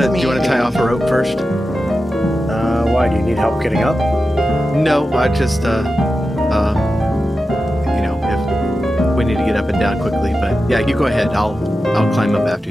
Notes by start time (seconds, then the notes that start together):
0.00 C2 G4 A#4 D#5
0.37 A#3 C4 D#4 A#4 D#5 G5
0.75 G1 A#4 F5
1.01 G4 A#4 D#5
1.12 A#3 C4 D#4
1.38 F4 A#4 C#5
1.50 G2
1.75 C5
1.86 G3 A#3 F4 D#5
2.12 E4 A#4 C#5
2.23 C2 E3
2.61 A#3 C4 C#4 E4
2.86 F5
2.99 F2 F3 C5 D#5 G5
3.37 G#3 D#4 F4 G4 D#5 G5 A#5
3.74 C2 C5 D#5 G#5
4.00 C5 D#5 G5
4.12 G#3 D#4 F4 G4
4.37 G#4 C5 F5
4.49 D2 D3
4.74 D#5
4.87 C4 D4 F4 G5
5.12 G#4 B4 F5
5.24 G2
5.61 G#3 B3 F4 G4
5.85 F5
5.98 C2 A#4 D#5 G5
6.36 A#3 C4 D4 D#4 D5 D#5 A#5
6.74 A1 C#5 E5 A5
7.00 C#5 E5 G5
7.11 G3 A3 C#4 F4
7.37 D#5
7.49 D2 G#4 C5 F5
7.86 C4 D4 F4 C5 F5 G#5
8.22 C#2 B4 G5
8.48 G#4 B4 F5
8.61 G3 B3 C#4 F4
8.83 C#5
8.98 C2 C3 G4 A#4 D#5
9.36 A#3 C4 D#4 A#4 D#5 G5
9.74 G1 A#4 F5
9.99 D#5
10.11 A#3 C4 D#4 G5
10.34 F5
10.49 A#1 A#2 G#4 D#5
10.71 F4 G#4 C#5
10.86 G#3 A#3 C#4
11.10 G4 A#4 D#5
11.23 D#2
11.60 F3 G3 C#4 D#4
11.85 D#4 G4 C5
11.99 G#2 C4
12.23 C5
12.36 G#3 C4 G4 D#5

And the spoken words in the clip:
to do you want to tie a- off a rope first? Uh, why do you need help getting up? No, I just, uh, um, you know, if we need to get up and down quickly. But yeah, you go ahead. I'll I'll climb up after